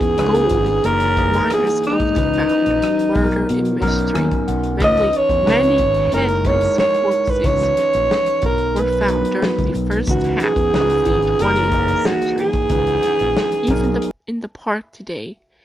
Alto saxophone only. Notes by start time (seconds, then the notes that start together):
Already playing: G#4
0.85 A#4
1.53 G#4
1.87 D#4
4.84 D#5
5.17 C#5
6.14 A#4
6.47 C#5
6.79 C#5
7.30 B4
7.46 C#5
8.46 A#4
8.79 B4
10.10 F#4
10.43 G#4
11.42 A#4
12.06 F#4
12.40 G#4